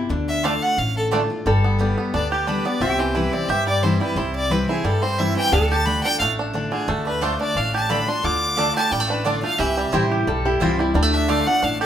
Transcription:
Already playing: E4
0.09 D2 D3 D4
0.28 E5
0.43 D3 A3 D4 F4 D5 F5 A5
0.62 F#5
0.77 A1 A2 F5
0.97 A4
1.11 D3 A3 D4 F4 D5 A5
1.30 D4 F4
1.46 G1 G2 G3 A4
1.64 B3
1.79 D3 G3 B3 G4
1.97 B3 G4
2.14 D2 D3 D4 D5
2.31 G4
2.46 D3 G3 B3 D4 G4 B4
2.65 B3 G4 D5
2.81 C2 C3 C4 G4 E5
2.99 E3 C5
3.15 E3 G3 C4 E4 B4
3.33 C4 E4 D5
3.49 G2 G4 E5
3.67 G3 D5
3.83 E3 G3 C4 E4 C5
4.00 G3 C4 E4 B4
4.16 C2 C3 E4 C5
4.35 D5
4.50 E3 G3 C4 E4 B4
4.68 C4 E4 G#4
4.84 G2 G3 A4
5.02 C4 C5
5.18 E3 G3 C4 E4 E5
5.36 E3 C4 E4 G5
5.52 D2 D3 D4 A4 F5
5.69 G4 A5
5.86 D3 A3 D4 F4 B5
6.03 D4 F4 G5
6.19 A1 A2 A3 F5
6.39 D4
6.53 D3 A3 D4 F4
6.72 D3 D4 F4 G#4
6.88 D2 D3 A3 A4
7.06 D4 B4
7.21 D3 A3 D4 F4 C5 D5 A5
7.41 D4 D5
7.55 A1 A2 D4 F5
7.74 G4 A5
7.89 D3 A3 D4 F4 D5 A5 B5
8.07 D4 F4 C6
8.23 D2 D3 F4 D6
8.56 D3 A3 D4 F4 D5 A5
8.75 G4 A5
8.91 A1 A2 G3 G5
9.00 A3
9.09 D4 B4
9.24 D3 A3 D4 F4 D5 A5
9.42 A3 D4 F4 F5
9.58 C2 C3 E3 G4 E5
9.77 G3
9.92 A1 E3 G3 C4 E4 G4 C5 G5
10.11 G4
10.27 B1 G2 G3 A4
10.45 E4 G4
10.60 C2 E3 G3 C4 E4 F4 C5 G5
10.78 G3 C4 E4
10.94 D2 D3 G3 D4
11.02 A3
11.13 D4 E5
11.28 D3 A3 D4 F4 D5 F5 A5
11.46 D4 F4 F#5
11.63 A1 A2 D4 F5
11.81 G4 A4

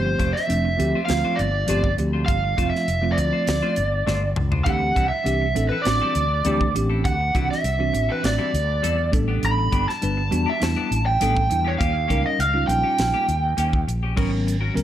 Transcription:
Already playing: G1 F3 A3 C4 G4 C5
0.05 muted clean electric guitar stroke
0.19 F1 A3 D4 F4 C5, kick, closed hi-hat
0.33 E5, muted clean electric guitar stroke, snare
0.48 F1 F3 A3 C4 D4, closed hi-hat
0.65 muted clean electric guitar stroke
0.77 D2 F3 A3 C4 G4, muted clean electric guitar stroke, closed hi-hat
0.95 D4 F4 C5
1.05 D2 F3 A3 C4 F4 F5, muted clean electric guitar stroke, closed hi-hat
1.10 snare
1.25 A3 D4 F4 C5, muted fretless electric bass stroke
1.36 G1 D5, muted clean electric guitar stroke, closed hi-hat
1.66 G1 F3 A3 C4 D4 F4 G4 C5, closed hi-hat
1.84 kick
1.97 D2 F3 A3 C4 G4, muted clean electric guitar stroke, closed hi-hat
2.13 D4 F4 C5
2.26 G1 F5, kick, closed hi-hat
2.44 muted clean electric guitar stroke
2.56 F1 F3 A3 C4 D4 F4 C5, kick, closed hi-hat
2.70 E5
2.74 muted clean electric guitar stroke, snare
2.88 F1, closed hi-hat
3.01 F3 A3 C4 F4, muted clean electric guitar stroke
3.12 D5
3.18 D2, muted clean electric guitar stroke, closed hi-hat
3.33 D4 F4 C5
3.47 D2, muted clean electric guitar stroke, snare, closed hi-hat
3.62 A3 D4 F4 C5, muted fretless electric bass stroke
3.76 G1, muted clean electric guitar stroke, closed hi-hat
4.06 G1 A3 D4 F4 C5, snare
4.23 muted clean electric guitar stroke
4.36 C#2, muted clean electric guitar stroke, mid tom
4.51 D4 F4 C5, floor tom
4.64 D2 E3 G3 C4 D4 E4 G4 A4 F#5, kick, closed hi-hat
4.82 muted clean electric guitar stroke
4.96 C2 G3 C4 E4 A4, kick, closed hi-hat
5.08 E5, muted clean electric guitar stroke
5.24 C2 E3 C4 D4 G4, closed hi-hat
5.42 muted clean electric guitar stroke
5.54 A1 E3 C4 D4 A4, muted clean electric guitar stroke, closed hi-hat
5.69 C4 E4 A4 B4
5.82 E3 C4 D5, closed hi-hat
5.86 A1 D4 F#4, muted clean electric guitar stroke, snare
6.01 G3 C4 E4 A4, muted fretless electric bass stroke
6.15 D2, muted clean electric guitar stroke, closed hi-hat
6.45 D2 E3 G3 C4 D4 E4 G4 A4, closed hi-hat
6.60 muted clean electric guitar stroke, kick
6.74 A1 E3 C4 D4 G4, muted clean electric guitar stroke, closed hi-hat
6.90 C4 E4 A4
7.05 D2 F#5, kick, closed hi-hat
7.20 muted clean electric guitar stroke
7.34 C2 E3 G3 C4 D4 E4 F#4 A4, kick, closed hi-hat
7.50 E5, muted clean electric guitar stroke, snare
7.64 C2, closed hi-hat
7.79 E3 C4 D4 F#4, muted clean electric guitar stroke
7.93 A1, muted clean electric guitar stroke, closed hi-hat
8.09 C4 E4 A4 B4
8.23 A1 D5, muted clean electric guitar stroke, snare, closed hi-hat
8.38 G3 C4 E4 A4, muted fretless electric bass stroke
8.54 D2, closed hi-hat
8.82 E2 G3 C4 E4 A4, closed hi-hat
8.98 muted clean electric guitar stroke
9.12 A1 G3 B3 D4 A4, muted clean electric guitar stroke, kick, closed hi-hat
9.28 B3 D4 G4
9.43 A1 B5, closed hi-hat
9.58 muted clean electric guitar stroke
9.72 G1 E3 B3 D4 G4, kick, closed hi-hat
9.88 A5, muted clean electric guitar stroke, snare
10.02 G1 G3 B3 D4 B4, closed hi-hat
10.17 muted clean electric guitar stroke
10.31 E2 G3 B3 D4 F#4, muted clean electric guitar stroke, closed hi-hat
10.46 B3 D4 G4 E5
10.60 E2 G3 B3 D4 E4 A5, muted clean electric guitar stroke, snare, closed hi-hat
10.76 E3 B3 D4 G4, muted fretless electric bass stroke
10.91 A1, muted clean electric guitar stroke, closed hi-hat
11.06 G5
11.20 A1 E3 G3 B3 D4 G4 A4, closed hi-hat
11.36 muted clean electric guitar stroke, kick
11.50 E2 G3 B3 D4 E4, muted clean electric guitar stroke, closed hi-hat
11.65 B3 D4 G4 C#5
11.78 D#2 A#3 C#4 G4 F5, kick, closed hi-hat
11.94 muted clean electric guitar stroke
12.08 C#2 G3 A#3 C#4 D#4 G4 A#4, kick, closed hi-hat
12.26 D#5
12.39 C#2 F5, closed hi-hat
12.53 G3 C#4 D#4 F4, muted clean electric guitar stroke
12.68 A#1 G5, muted clean electric guitar stroke, closed hi-hat
12.83 C#4 G4
12.97 A#1, muted clean electric guitar stroke, snare, closed hi-hat
13.14 A#3 C#4 G4
13.28 D#2, muted clean electric guitar stroke, closed hi-hat
13.57 D#2 A#3 C#4 G4, closed hi-hat
13.73 muted clean electric guitar stroke, kick
13.87 A#1, muted clean electric guitar stroke, closed hi-hat
14.03 C#4 G4
14.16 G#1 F#3 B3 C#4 F#4 A#4, kick, crash
14.32 muted clean electric guitar stroke
14.47 muted clean electric guitar stroke, closed hi-hat
14.61 C#4 F#4 A#4
14.74 C#2 F#3 B3 C#4 A#4, muted clean electric guitar stroke, closed hi-hat

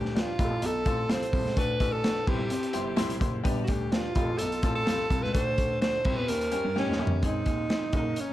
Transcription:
Already playing: D2 G2 G4
0.05 snare
0.15 D4 G4 B4, snare, closed hi-hat
0.20 F4
0.38 F1 C4 F4 G4, kick, closed hi-hat
0.44 A4
0.51 A1
0.62 B1 A4, closed hi-hat
0.86 A1 C4 F4 A4, kick, closed hi-hat
1.09 C2 C4 F4 A4 C5, snare, closed hi-hat
1.22 closed hi-hat
1.33 C2 C4 F4 A4, kick, open hi-hat
1.45 C#2, snare
1.57 D2 D3 D4 F#4 A4 B4, kick, closed hi-hat
1.80 A1 D4 F#4 A4, kick, closed hi-hat
1.92 A4
2.04 D4 F#4 A4, snare, closed hi-hat
2.27 C2 C3 E4 G4 C5, kick, crash
2.39 C2
2.50 C3, closed hi-hat
2.63 closed hi-hat
2.73 G1 E4 G4 C5, closed hi-hat
2.96 C2 E4 G4 C5, snare, closed hi-hat
3.10 closed hi-hat
3.20 F#1 E4 G4 C5, kick, closed hi-hat
3.43 G1 G2 D4 G4 B4, kick, closed hi-hat
3.63 F#4
3.67 D2 D4 G4 B4, kick, closed hi-hat
3.92 D4 F4 G4 B4, snare, closed hi-hat
4.15 F1 C4 F4 G4, kick, closed hi-hat
4.22 A4
4.29 A1
4.38 B1 A4, closed hi-hat
4.52 closed hi-hat
4.62 A1 C4 F4 A4, kick, closed hi-hat
4.75 A4
4.85 C2 C4 F4 A4, snare, closed hi-hat
4.99 snare
5.10 C2 C4 F4 A4, kick, closed hi-hat
5.23 C#2 B4, snare
5.33 D2 D3 D4 F#4 A4 C5, kick, closed hi-hat
5.57 D4 F#4 A4, kick, closed hi-hat
5.81 D4 F#4 A4 C5, snare, closed hi-hat
6.04 C2 C4 E4 G4, kick, crash
6.17 E2 B4
6.28 D#2 D#3 C#4 D#4 G4 A#4, closed hi-hat
6.41 closed hi-hat
6.51 G2 C#4 D#4 G4, closed hi-hat
6.65 G2
6.76 C#4 D#4 G4, snare
6.88 D#2
6.92 snare
6.99 G1 C#4 D#4 G4
7.07 floor tom
7.23 G#1 G#2 C4 D#4 G#4, kick, closed hi-hat
7.46 D#2 C4 D#4 G#4, kick, closed hi-hat
7.69 C4 D#4 G#4, snare, closed hi-hat
7.81 F#1
7.93 F#1 C#4 D#4 F#4 A4, kick, closed hi-hat
7.99 A#4
8.16 closed hi-hat
8.21 C#4
8.28 C#2

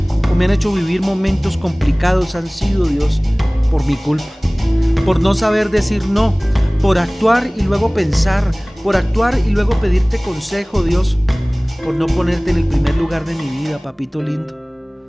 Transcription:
0.08 G#1, closed hi-hat
0.24 G#1, kick, cross-stick, closed hi-hat
0.48 closed hi-hat
0.62 open hi-hat
0.87 closed hi-hat
1.02 closed hi-hat
1.27 C#2, closed hi-hat
1.43 E2, closed hi-hat
1.66 closed hi-hat
1.81 G#1, kick, cross-stick, closed hi-hat
2.05 closed hi-hat
2.21 closed hi-hat
2.45 closed hi-hat
2.61 A1, closed hi-hat
2.84 closed hi-hat
3.00 G#1, closed hi-hat
3.24 A1, closed hi-hat
3.39 A1, kick, cross-stick, closed hi-hat
3.63 closed hi-hat
3.79 open hi-hat
4.02 closed hi-hat
4.18 closed hi-hat
4.42 E1, closed hi-hat
4.58 A1, closed hi-hat
4.82 closed hi-hat
4.97 B1, kick, cross-stick, closed hi-hat
5.21 closed hi-hat
5.37 closed hi-hat
5.61 closed hi-hat
5.76 B1, closed hi-hat
6.00 closed hi-hat
6.16 F#1, closed hi-hat
6.40 G#1, closed hi-hat
6.55 G#1, kick, cross-stick, closed hi-hat
6.80 closed hi-hat
6.95 open hi-hat
7.19 closed hi-hat
7.34 closed hi-hat
7.59 C#2, closed hi-hat
7.74 E2, closed hi-hat
7.98 closed hi-hat
8.13 G#1, kick, cross-stick, closed hi-hat
8.37 closed hi-hat
8.52 closed hi-hat
8.76 closed hi-hat
8.92 A1, closed hi-hat
9.15 closed hi-hat
9.31 G#1, closed hi-hat
9.55 A1, closed hi-hat
9.71 A1, kick, cross-stick, closed hi-hat
9.95 closed hi-hat
10.10 open hi-hat
10.35 closed hi-hat
10.50 closed hi-hat
10.74 E1, closed hi-hat
10.90 G#1, closed hi-hat
11.29 B1, kick, cross-stick, closed hi-hat
11.53 closed hi-hat
11.68 closed hi-hat
12.08 B1, closed hi-hat
12.32 closed hi-hat
12.47 F#1, closed hi-hat
12.71 G#1, closed hi-hat
12.87 kick, cross-stick, closed hi-hat
13.11 closed hi-hat
13.26 open hi-hat
13.65 closed hi-hat

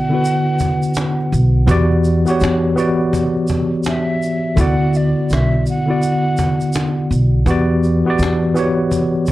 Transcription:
Already playing: D3 B3 E4 F#4 D5 F#5
0.09 D3 B3 E4
0.13 F#4 B4
0.24 cajon slap, shaker
0.46 cajon slap
0.59 cajon bass, shaker
0.83 cajon slap, shaker
0.94 cajon slap, shaker
1.19 cajon slap
1.32 B1, cajon slap, shaker
1.67 E2 E3 B3 F#4 G4, cajon bass, shaker
1.71 D5
1.91 cajon slap
2.04 cajon slap, shaker
2.25 E3 B3 F#4 G4, shaker
2.30 C#5
2.40 E2, cajon slap, shaker
2.63 cajon slap
2.75 E3 B3 F#4 G4, shaker
2.80 D5
3.00 cajon slap
3.13 cajon bass, shaker
3.35 cajon slap
3.47 cajon bass, shaker
3.73 cajon slap
3.83 cajon slap, shaker
3.88 E5
4.09 cajon slap
4.22 cajon slap, shaker
4.43 cajon slap
4.56 D2 D3 B3 E4 F#4, cajon bass, shaker
4.60 D5 F#5
4.80 cajon slap
4.93 D5, cajon slap, shaker
5.18 cajon slap
5.30 B1 E5, cajon slap, shaker
5.52 cajon slap
5.66 F#5, cajon slap, shaker
5.86 D3 B3 E4 F#4
5.90 D5
6.02 cajon slap, shaker
6.25 cajon slap
6.37 cajon bass, shaker
6.61 cajon slap, shaker
6.73 cajon slap, shaker
6.99 cajon slap
7.11 B1, cajon slap, shaker
7.46 E2 E3 B3 F#4 G4, cajon bass, shaker
7.51 D5
7.70 cajon slap
7.83 cajon slap, shaker
8.05 E3 B3 F#4 G4, cajon slap
8.10 D5
8.19 E2, cajon slap, shaker
8.41 cajon slap
8.54 E3 B3 F#4, cajon slap, shaker
8.58 G4 C#5
8.91 cajon bass, shaker
9.14 cajon slap
9.26 cajon bass, shaker

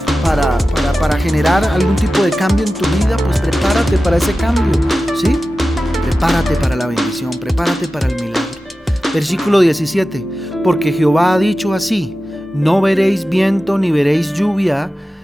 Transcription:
Already playing: A3 D4 F4 C5
0.08 D2, snare, closed hi-hat
0.25 E1 E4, kick, snare, closed hi-hat, shaker
0.34 snare
0.43 A4, closed hi-hat
0.51 snare
0.60 kick, closed hi-hat, shaker
0.68 closed hi-hat
0.77 snare, closed hi-hat
0.86 snare, closed hi-hat
0.94 D5, closed hi-hat, shaker
1.03 closed hi-hat, shaker
1.11 D2 D4, kick, closed hi-hat
1.20 snare, closed hi-hat
1.29 D2, closed hi-hat, shaker
1.37 shaker
1.46 snare, closed hi-hat
1.63 D2 E4, kick, snare, closed hi-hat, shaker
1.72 snare
1.80 A4, closed hi-hat
1.98 kick, closed hi-hat, shaker
2.06 closed hi-hat
2.15 snare, closed hi-hat
2.24 closed hi-hat
2.32 D5, closed hi-hat, shaker
2.41 closed hi-hat, shaker
2.49 D4, kick, closed hi-hat
2.58 snare, closed hi-hat
2.67 closed hi-hat, shaker
2.75 snare, shaker
2.84 D2, snare, closed hi-hat
2.93 snare, closed hi-hat
3.01 C2 E4, kick, closed hi-hat, shaker
3.18 A4, closed hi-hat
3.36 kick, closed hi-hat, shaker
3.44 closed hi-hat
3.53 D2, snare, closed hi-hat, shaker
3.61 kick, snare, closed hi-hat
3.64 snare
3.70 D4, snare, closed hi-hat, shaker
3.76 snare
3.79 snare, closed hi-hat, shaker
3.87 D2 A3 D4 F4 D5, kick, closed hi-hat, impact
3.96 snare, closed hi-hat
4.05 D2, closed hi-hat
4.22 snare, closed hi-hat
4.39 D2 E4, closed hi-hat
4.48 snare
4.56 A4, closed hi-hat
4.74 kick, closed hi-hat
4.82 closed hi-hat
4.91 snare, closed hi-hat
4.99 closed hi-hat
5.08 D5, closed hi-hat
5.17 closed hi-hat
5.25 D4, kick, closed hi-hat
5.34 snare, closed hi-hat
5.42 closed hi-hat
5.60 D2, snare, closed hi-hat
5.77 E1 E4, snare, closed hi-hat
5.86 snare
5.94 A4, closed hi-hat
6.03 snare
6.12 kick, closed hi-hat
6.20 closed hi-hat
6.29 snare, closed hi-hat
6.37 snare, closed hi-hat
6.46 D5, closed hi-hat
6.55 closed hi-hat
6.63 kick, closed hi-hat
6.72 closed hi-hat
6.81 closed hi-hat
6.98 snare, closed hi-hat
7.15 closed hi-hat
7.32 closed hi-hat
7.49 kick, closed hi-hat
7.58 closed hi-hat
7.67 snare, closed hi-hat
7.75 closed hi-hat
7.84 closed hi-hat
8.01 kick, closed hi-hat
8.10 closed hi-hat
8.18 closed hi-hat
8.36 snare, closed hi-hat
8.53 closed hi-hat
8.70 closed hi-hat
8.87 kick, closed hi-hat
8.96 closed hi-hat
9.05 snare, closed hi-hat
9.13 closed hi-hat
9.22 closed hi-hat
9.39 A3 D4 F4 D5, snare

